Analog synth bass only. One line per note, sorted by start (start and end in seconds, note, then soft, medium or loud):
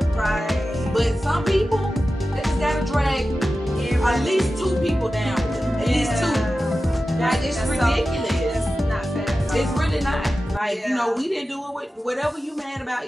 0.01 0.20 E1 loud
0.25 0.35 E1 medium
0.50 0.59 E1 loud
0.74 0.93 E1 loud
0.98 1.18 G1 medium
1.23 1.42 G1 loud
1.47 1.66 G1 loud
1.71 1.91 G1 medium
1.96 2.15 G1 medium
2.20 2.40 G1 medium
2.45 2.64 G1 medium
2.69 2.88 G1 medium
2.94 3.13 D2 loud
3.18 3.37 D1 medium
3.42 3.52 D2 loud
3.67 3.86 D2 loud
3.91 4.10 D2 loud
4.16 4.25 D2 medium
4.40 4.50 D2 loud
4.64 4.84 D2 medium
4.89 5.08 A1 medium
5.13 5.32 A1 medium
5.37 5.57 A1 loud
5.62 5.81 A1 medium
5.86 6.06 A1 medium
6.11 6.30 A1 medium
6.35 6.45 A2 loud
6.59 6.79 E2 medium
6.84 7.03 E1 loud
7.08 7.28 E2 medium
7.33 7.42 E1 loud
7.57 7.76 E1 loud
7.81 8.01 E1 loud
8.06 8.15 E1 medium
8.30 8.40 E1 loud
8.54 8.74 E1 medium
8.79 8.98 G1 loud
9.03 9.23 G1 medium
9.28 9.47 G1 loud
9.52 9.71 G1 medium
9.76 9.96 G1 medium
10.01 10.20 D1 medium
10.25 10.35 D1 loud
10.50 10.57 D1 medium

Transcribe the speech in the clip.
Right. But some people, they just gotta drag Everybody at least two people down with them. At least two. Yeah. Like it's that's so- ridiculous. that's not fair at all. It's really not. Like, you know, we didn't do it with whatever you mad about.